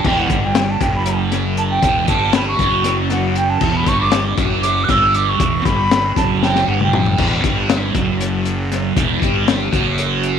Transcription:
0.04 E1 E2 E3 G5, kick, crash
0.19 F#5
0.30 G1 G2 G3, kick, closed hi-hat
0.44 G5
0.55 snare, closed hi-hat
0.70 A5
0.81 F#1 F#2 F#3 G5, kick, closed hi-hat
0.95 B5
1.06 closed hi-hat
1.32 snare, closed hi-hat
1.57 A5, closed hi-hat
1.70 G5
1.82 E1 E2 E3, kick, closed hi-hat
2.08 G1 G2 G3 A5, kick, closed hi-hat
2.33 B5, snare, closed hi-hat
2.48 C#6
2.59 F#1 F#2 F#3, kick, closed hi-hat
2.84 snare, closed hi-hat
3.10 F#5, snare, closed hi-hat
3.36 G5, closed hi-hat
3.50 A5
3.61 E1 E2 E3, kick, crash
3.76 B5
3.86 G1 G2 G3 C#6, kick, closed hi-hat
4.01 D6
4.12 snare, closed hi-hat
4.37 F#1 F#2 F#3, kick, closed hi-hat
4.62 D6, closed hi-hat
4.84 F#6
4.89 G1 G2 G3 E6, kick, snare, closed hi-hat
5.14 D6, closed hi-hat
5.29 C#6
5.39 E1 E2 E3, kick, closed hi-hat
5.65 G1 G2 G3 B5, kick, snare, closed hi-hat
5.91 snare, closed hi-hat
6.16 F#1 F#2 F#3 A5, kick, snare, closed hi-hat
6.35 A5
6.43 G5, snare
6.55 snare
6.67 G1 G2 G3 F#5
6.80 G5, mid tom
6.93 mid tom
7.06 floor tom
7.18 E1 E2 E3, kick, crash
7.44 G1 G2 G3, kick, closed hi-hat
7.69 snare, closed hi-hat
7.94 F#1 F#2 F#3, kick, closed hi-hat
8.21 closed hi-hat
8.45 closed hi-hat
8.72 snare, closed hi-hat
8.96 E1 E2 E3, kick, closed hi-hat
9.22 G1 G2 G3, kick, closed hi-hat
9.48 snare, closed hi-hat
9.73 F#1 F#2 F#3, kick, closed hi-hat
9.98 closed hi-hat
10.23 closed hi-hat

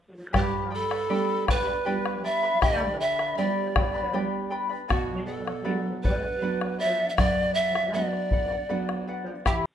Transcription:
0.33 G2 G4 B4 D5 G5 B5, bombo rim, bombo low
0.70 A4 B4 D5 G5 B5
0.91 B4 D5 B5, bombo rim
1.10 G3 B3 D4 G4 B4 D5 G5 B5
1.47 B4 D5 G5 B5, bombo rim, bombo low
1.67 B4 D5 B5
1.85 G3 B3 D4 G4 B4 D5 G5 B5
2.06 bombo rim
2.24 B4 D5 E5 G5 B5
2.43 B4 D5 B5
2.62 D3 G4 B4 D5 G5 B5, bombo rim, bombo low
3.00 B4 D5 E5 G5 B5
3.19 B4 D5 B5, bombo rim
3.37 G3 B3 D4 G4 B4 D5 G5 B5
3.76 B4 D5 G5 B5, bombo rim, bombo low
3.94 B4 D5 B5
4.13 G3 B3 D4 G4 B4 D5 G5 B5
4.50 B4 D5 G5 B5
4.69 B4 D5 B5
4.88 B2 F#4 B4 D5 F#5, bombo rim, bombo low
5.26 A4 B4 D5 F#5
5.45 D5 F#5, bombo rim
5.64 F#3 B3 D4 B4 D5 F#5
6.02 B4 D5 F#5, bombo low
6.22 D5 F#5
6.42 F#3 B3 D4 B4 D5 F#5
6.61 bombo rim
6.79 B4 D5 E5 F#5
6.98 D5 F#5
7.09 E5
7.17 F#2 B4 D5 F#5, bombo rim, bombo low
7.54 B4 D5 E5 F#5
7.75 D5 F#5, bombo rim
7.93 F#3 B3 D4 B4 D5 F#5, bombo rim
8.13 bombo rim
8.31 B4 D5 F#5, bombo low
8.51 D5 F#5
8.69 F#3 B3 D4 B4 D5 F#5, bombo rim
8.89 bombo rim
9.07 B4 D5 F#5
9.26 D5 F#5
9.45 E3 E4 G4 E5 G5 B5, bombo rim, bombo low

